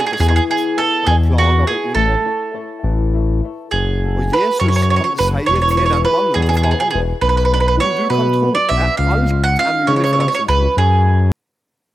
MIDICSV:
0, 0, Header, 1, 4, 480
1, 0, Start_track
1, 0, Key_signature, 3, "major"
1, 0, Tempo, 585366
1, 162, Time_signature, 6, 3, 24, 8
1, 3048, Key_signature, 3, "minor"
1, 6404, Tempo, 591716
1, 9250, End_track
2, 0, Start_track
2, 0, Title_t, "Mandolin"
2, 0, Program_c, 0, 25
2, 53, Note_on_c, 0, 68, 62
2, 97, Note_off_c, 0, 68, 0
2, 107, Note_on_c, 0, 68, 57
2, 155, Note_off_c, 0, 68, 0
2, 165, Note_on_c, 0, 68, 63
2, 223, Note_off_c, 0, 68, 0
2, 233, Note_on_c, 0, 68, 51
2, 284, Note_off_c, 0, 68, 0
2, 294, Note_on_c, 0, 68, 62
2, 354, Note_off_c, 0, 68, 0
2, 416, Note_on_c, 0, 68, 66
2, 639, Note_on_c, 0, 69, 81
2, 653, Note_off_c, 0, 68, 0
2, 874, Note_on_c, 0, 68, 77
2, 881, Note_off_c, 0, 69, 0
2, 942, Note_off_c, 0, 68, 0
2, 1135, Note_on_c, 0, 66, 69
2, 1369, Note_off_c, 0, 66, 0
2, 1372, Note_on_c, 0, 68, 71
2, 1584, Note_off_c, 0, 68, 0
2, 1596, Note_on_c, 0, 69, 68
2, 2780, Note_off_c, 0, 69, 0
2, 3045, Note_on_c, 0, 68, 67
2, 3552, Note_off_c, 0, 68, 0
2, 3553, Note_on_c, 0, 71, 72
2, 3765, Note_off_c, 0, 71, 0
2, 3768, Note_on_c, 0, 73, 76
2, 3831, Note_off_c, 0, 73, 0
2, 3841, Note_on_c, 0, 73, 54
2, 3891, Note_off_c, 0, 73, 0
2, 3900, Note_on_c, 0, 73, 61
2, 3944, Note_off_c, 0, 73, 0
2, 3954, Note_on_c, 0, 73, 55
2, 4010, Note_off_c, 0, 73, 0
2, 4020, Note_on_c, 0, 73, 60
2, 4059, Note_off_c, 0, 73, 0
2, 4068, Note_on_c, 0, 73, 60
2, 4121, Note_off_c, 0, 73, 0
2, 4131, Note_on_c, 0, 73, 61
2, 4196, Note_off_c, 0, 73, 0
2, 4250, Note_on_c, 0, 71, 73
2, 4315, Note_off_c, 0, 71, 0
2, 4480, Note_on_c, 0, 73, 71
2, 4545, Note_off_c, 0, 73, 0
2, 4554, Note_on_c, 0, 73, 56
2, 4595, Note_off_c, 0, 73, 0
2, 4605, Note_on_c, 0, 73, 61
2, 4669, Note_off_c, 0, 73, 0
2, 4679, Note_on_c, 0, 73, 49
2, 4723, Note_off_c, 0, 73, 0
2, 4733, Note_on_c, 0, 73, 66
2, 4792, Note_off_c, 0, 73, 0
2, 4802, Note_on_c, 0, 73, 57
2, 4850, Note_off_c, 0, 73, 0
2, 4860, Note_on_c, 0, 73, 69
2, 4919, Note_off_c, 0, 73, 0
2, 4958, Note_on_c, 0, 71, 76
2, 5184, Note_off_c, 0, 71, 0
2, 5198, Note_on_c, 0, 68, 76
2, 5256, Note_off_c, 0, 68, 0
2, 5266, Note_on_c, 0, 68, 55
2, 5311, Note_off_c, 0, 68, 0
2, 5321, Note_on_c, 0, 68, 68
2, 5375, Note_off_c, 0, 68, 0
2, 5385, Note_on_c, 0, 68, 59
2, 5430, Note_off_c, 0, 68, 0
2, 5439, Note_on_c, 0, 68, 57
2, 5493, Note_off_c, 0, 68, 0
2, 5502, Note_on_c, 0, 68, 53
2, 5566, Note_off_c, 0, 68, 0
2, 5576, Note_on_c, 0, 68, 75
2, 5636, Note_off_c, 0, 68, 0
2, 5662, Note_on_c, 0, 68, 68
2, 5729, Note_off_c, 0, 68, 0
2, 5915, Note_on_c, 0, 71, 73
2, 5969, Note_off_c, 0, 71, 0
2, 5978, Note_on_c, 0, 71, 60
2, 6035, Note_off_c, 0, 71, 0
2, 6045, Note_on_c, 0, 71, 64
2, 6099, Note_off_c, 0, 71, 0
2, 6109, Note_on_c, 0, 71, 52
2, 6169, Note_off_c, 0, 71, 0
2, 6179, Note_on_c, 0, 71, 71
2, 6225, Note_off_c, 0, 71, 0
2, 6234, Note_on_c, 0, 71, 58
2, 6287, Note_off_c, 0, 71, 0
2, 6297, Note_on_c, 0, 71, 64
2, 6355, Note_off_c, 0, 71, 0
2, 6398, Note_on_c, 0, 73, 91
2, 6636, Note_off_c, 0, 73, 0
2, 6639, Note_on_c, 0, 71, 70
2, 6984, Note_off_c, 0, 71, 0
2, 7003, Note_on_c, 0, 74, 76
2, 7115, Note_off_c, 0, 74, 0
2, 7116, Note_on_c, 0, 76, 89
2, 7345, Note_off_c, 0, 76, 0
2, 7348, Note_on_c, 0, 77, 73
2, 7719, Note_off_c, 0, 77, 0
2, 7723, Note_on_c, 0, 78, 88
2, 7845, Note_off_c, 0, 78, 0
2, 7849, Note_on_c, 0, 77, 96
2, 8065, Note_off_c, 0, 77, 0
2, 8077, Note_on_c, 0, 73, 72
2, 8139, Note_off_c, 0, 73, 0
2, 8150, Note_on_c, 0, 73, 48
2, 8200, Note_off_c, 0, 73, 0
2, 8210, Note_on_c, 0, 73, 63
2, 8271, Note_off_c, 0, 73, 0
2, 8284, Note_on_c, 0, 73, 55
2, 8334, Note_off_c, 0, 73, 0
2, 8344, Note_on_c, 0, 73, 65
2, 8398, Note_off_c, 0, 73, 0
2, 8408, Note_on_c, 0, 73, 59
2, 8451, Note_off_c, 0, 73, 0
2, 8461, Note_on_c, 0, 73, 67
2, 8516, Note_off_c, 0, 73, 0
2, 8573, Note_on_c, 0, 71, 76
2, 8791, Note_off_c, 0, 71, 0
2, 8813, Note_on_c, 0, 68, 72
2, 9250, Note_off_c, 0, 68, 0
2, 9250, End_track
3, 0, Start_track
3, 0, Title_t, "Nylon-string guitar"
3, 0, Program_c, 1, 24
3, 0, Note_on_c, 1, 62, 44
3, 0, Note_on_c, 1, 66, 42
3, 0, Note_on_c, 1, 69, 49
3, 119, Note_off_c, 1, 66, 0
3, 120, Note_off_c, 1, 62, 0
3, 120, Note_off_c, 1, 69, 0
3, 164, Note_on_c, 1, 52, 67
3, 402, Note_on_c, 1, 59, 45
3, 406, Note_on_c, 1, 64, 43
3, 408, Note_on_c, 1, 68, 45
3, 621, Note_off_c, 1, 59, 0
3, 629, Note_off_c, 1, 64, 0
3, 631, Note_off_c, 1, 68, 0
3, 631, Note_on_c, 1, 59, 54
3, 632, Note_off_c, 1, 52, 0
3, 638, Note_on_c, 1, 64, 50
3, 870, Note_on_c, 1, 47, 58
3, 1024, Note_off_c, 1, 59, 0
3, 1029, Note_off_c, 1, 64, 0
3, 1124, Note_on_c, 1, 59, 39
3, 1130, Note_on_c, 1, 64, 40
3, 1133, Note_on_c, 1, 68, 43
3, 1340, Note_off_c, 1, 59, 0
3, 1344, Note_off_c, 1, 47, 0
3, 1349, Note_off_c, 1, 64, 0
3, 1350, Note_on_c, 1, 59, 40
3, 1354, Note_off_c, 1, 68, 0
3, 1359, Note_on_c, 1, 64, 37
3, 1363, Note_on_c, 1, 68, 49
3, 1541, Note_off_c, 1, 59, 0
3, 1547, Note_off_c, 1, 64, 0
3, 1550, Note_off_c, 1, 68, 0
3, 1593, Note_on_c, 1, 57, 68
3, 1850, Note_on_c, 1, 64, 43
3, 1853, Note_on_c, 1, 69, 43
3, 1855, Note_on_c, 1, 73, 49
3, 2069, Note_off_c, 1, 57, 0
3, 2073, Note_off_c, 1, 64, 0
3, 2077, Note_off_c, 1, 73, 0
3, 2082, Note_on_c, 1, 64, 50
3, 2083, Note_off_c, 1, 69, 0
3, 2086, Note_on_c, 1, 73, 47
3, 2092, Note_on_c, 1, 69, 45
3, 2324, Note_on_c, 1, 52, 55
3, 2477, Note_off_c, 1, 64, 0
3, 2480, Note_off_c, 1, 73, 0
3, 2483, Note_off_c, 1, 69, 0
3, 2574, Note_on_c, 1, 64, 45
3, 2580, Note_on_c, 1, 69, 41
3, 2588, Note_on_c, 1, 73, 47
3, 2800, Note_off_c, 1, 52, 0
3, 2809, Note_off_c, 1, 64, 0
3, 2810, Note_off_c, 1, 69, 0
3, 2816, Note_off_c, 1, 73, 0
3, 2819, Note_on_c, 1, 64, 37
3, 2821, Note_on_c, 1, 69, 37
3, 2826, Note_on_c, 1, 73, 43
3, 3005, Note_off_c, 1, 64, 0
3, 3005, Note_off_c, 1, 69, 0
3, 3009, Note_off_c, 1, 73, 0
3, 3053, Note_on_c, 1, 54, 62
3, 3316, Note_on_c, 1, 66, 36
3, 3321, Note_on_c, 1, 68, 38
3, 3324, Note_on_c, 1, 69, 50
3, 3526, Note_off_c, 1, 54, 0
3, 3529, Note_off_c, 1, 66, 0
3, 3532, Note_off_c, 1, 68, 0
3, 3533, Note_off_c, 1, 69, 0
3, 3538, Note_on_c, 1, 66, 42
3, 3542, Note_on_c, 1, 69, 52
3, 3543, Note_on_c, 1, 68, 47
3, 3780, Note_on_c, 1, 49, 61
3, 3930, Note_off_c, 1, 66, 0
3, 3932, Note_off_c, 1, 68, 0
3, 3933, Note_off_c, 1, 69, 0
3, 4030, Note_on_c, 1, 66, 40
3, 4034, Note_on_c, 1, 68, 35
3, 4039, Note_on_c, 1, 69, 39
3, 4243, Note_off_c, 1, 66, 0
3, 4247, Note_off_c, 1, 68, 0
3, 4250, Note_off_c, 1, 49, 0
3, 4250, Note_off_c, 1, 69, 0
3, 4253, Note_on_c, 1, 66, 37
3, 4256, Note_on_c, 1, 68, 37
3, 4262, Note_on_c, 1, 69, 40
3, 4443, Note_off_c, 1, 66, 0
3, 4445, Note_off_c, 1, 68, 0
3, 4446, Note_off_c, 1, 69, 0
3, 4485, Note_on_c, 1, 52, 61
3, 4743, Note_on_c, 1, 64, 42
3, 4746, Note_on_c, 1, 68, 38
3, 4749, Note_on_c, 1, 71, 45
3, 4959, Note_off_c, 1, 52, 0
3, 4969, Note_off_c, 1, 71, 0
3, 4970, Note_off_c, 1, 64, 0
3, 4972, Note_off_c, 1, 68, 0
3, 4978, Note_on_c, 1, 64, 47
3, 4982, Note_on_c, 1, 71, 54
3, 4983, Note_on_c, 1, 68, 41
3, 5209, Note_on_c, 1, 47, 62
3, 5367, Note_off_c, 1, 71, 0
3, 5368, Note_off_c, 1, 64, 0
3, 5369, Note_off_c, 1, 68, 0
3, 5465, Note_on_c, 1, 64, 37
3, 5468, Note_on_c, 1, 68, 34
3, 5470, Note_on_c, 1, 71, 40
3, 5680, Note_off_c, 1, 47, 0
3, 5681, Note_off_c, 1, 64, 0
3, 5683, Note_off_c, 1, 68, 0
3, 5686, Note_off_c, 1, 71, 0
3, 5690, Note_on_c, 1, 64, 41
3, 5695, Note_on_c, 1, 68, 41
3, 5696, Note_on_c, 1, 71, 47
3, 5878, Note_off_c, 1, 64, 0
3, 5879, Note_off_c, 1, 68, 0
3, 5881, Note_off_c, 1, 71, 0
3, 5928, Note_on_c, 1, 47, 66
3, 6168, Note_on_c, 1, 59, 43
3, 6175, Note_on_c, 1, 62, 43
3, 6182, Note_on_c, 1, 66, 46
3, 6394, Note_off_c, 1, 59, 0
3, 6398, Note_off_c, 1, 47, 0
3, 6401, Note_off_c, 1, 66, 0
3, 6402, Note_off_c, 1, 62, 0
3, 6403, Note_on_c, 1, 59, 54
3, 6411, Note_on_c, 1, 62, 47
3, 6412, Note_on_c, 1, 66, 53
3, 6636, Note_on_c, 1, 54, 69
3, 6795, Note_off_c, 1, 59, 0
3, 6799, Note_off_c, 1, 62, 0
3, 6799, Note_off_c, 1, 66, 0
3, 6898, Note_on_c, 1, 59, 40
3, 6902, Note_on_c, 1, 62, 35
3, 6906, Note_on_c, 1, 66, 43
3, 7106, Note_off_c, 1, 59, 0
3, 7109, Note_off_c, 1, 62, 0
3, 7110, Note_off_c, 1, 54, 0
3, 7110, Note_off_c, 1, 66, 0
3, 7115, Note_on_c, 1, 59, 39
3, 7120, Note_on_c, 1, 66, 42
3, 7121, Note_on_c, 1, 62, 39
3, 7305, Note_off_c, 1, 59, 0
3, 7307, Note_off_c, 1, 62, 0
3, 7308, Note_off_c, 1, 66, 0
3, 7352, Note_on_c, 1, 49, 61
3, 7610, Note_on_c, 1, 56, 39
3, 7613, Note_on_c, 1, 61, 39
3, 7619, Note_on_c, 1, 65, 49
3, 7826, Note_off_c, 1, 49, 0
3, 7829, Note_off_c, 1, 61, 0
3, 7830, Note_off_c, 1, 56, 0
3, 7836, Note_off_c, 1, 65, 0
3, 7839, Note_on_c, 1, 56, 41
3, 7840, Note_on_c, 1, 61, 40
3, 7845, Note_on_c, 1, 65, 58
3, 8057, Note_off_c, 1, 56, 0
3, 8067, Note_on_c, 1, 56, 58
3, 8234, Note_off_c, 1, 61, 0
3, 8238, Note_off_c, 1, 65, 0
3, 8302, Note_off_c, 1, 56, 0
3, 8312, Note_on_c, 1, 56, 40
3, 8319, Note_on_c, 1, 61, 30
3, 8327, Note_on_c, 1, 65, 41
3, 8536, Note_off_c, 1, 56, 0
3, 8540, Note_off_c, 1, 61, 0
3, 8542, Note_off_c, 1, 65, 0
3, 8546, Note_on_c, 1, 56, 40
3, 8549, Note_on_c, 1, 61, 35
3, 8554, Note_on_c, 1, 65, 43
3, 8744, Note_off_c, 1, 56, 0
3, 8746, Note_off_c, 1, 61, 0
3, 8747, Note_off_c, 1, 65, 0
3, 8784, Note_on_c, 1, 54, 63
3, 9029, Note_on_c, 1, 66, 45
3, 9030, Note_on_c, 1, 68, 39
3, 9037, Note_on_c, 1, 69, 46
3, 9250, Note_off_c, 1, 54, 0
3, 9250, Note_off_c, 1, 66, 0
3, 9250, Note_off_c, 1, 68, 0
3, 9250, Note_off_c, 1, 69, 0
3, 9250, End_track
4, 0, Start_track
4, 0, Title_t, "Analog synth bass"
4, 0, Program_c, 2, 38
4, 162, Note_on_c, 2, 40, 97
4, 326, Note_off_c, 2, 40, 0
4, 877, Note_on_c, 2, 40, 87
4, 1344, Note_off_c, 2, 40, 0
4, 1602, Note_on_c, 2, 33, 96
4, 1765, Note_off_c, 2, 33, 0
4, 2325, Note_on_c, 2, 33, 95
4, 2797, Note_off_c, 2, 33, 0
4, 3053, Note_on_c, 2, 30, 92
4, 3523, Note_off_c, 2, 30, 0
4, 3781, Note_on_c, 2, 42, 91
4, 4096, Note_off_c, 2, 42, 0
4, 4263, Note_on_c, 2, 30, 77
4, 4414, Note_off_c, 2, 30, 0
4, 4500, Note_on_c, 2, 28, 83
4, 4964, Note_off_c, 2, 28, 0
4, 5213, Note_on_c, 2, 40, 94
4, 5528, Note_off_c, 2, 40, 0
4, 5697, Note_on_c, 2, 28, 73
4, 5847, Note_off_c, 2, 28, 0
4, 5919, Note_on_c, 2, 35, 84
4, 6390, Note_off_c, 2, 35, 0
4, 6641, Note_on_c, 2, 47, 97
4, 6957, Note_off_c, 2, 47, 0
4, 7129, Note_on_c, 2, 35, 62
4, 7279, Note_off_c, 2, 35, 0
4, 7360, Note_on_c, 2, 37, 87
4, 7828, Note_off_c, 2, 37, 0
4, 8084, Note_on_c, 2, 49, 90
4, 8402, Note_off_c, 2, 49, 0
4, 8574, Note_on_c, 2, 37, 74
4, 8726, Note_off_c, 2, 37, 0
4, 8806, Note_on_c, 2, 42, 95
4, 9250, Note_off_c, 2, 42, 0
4, 9250, End_track
0, 0, End_of_file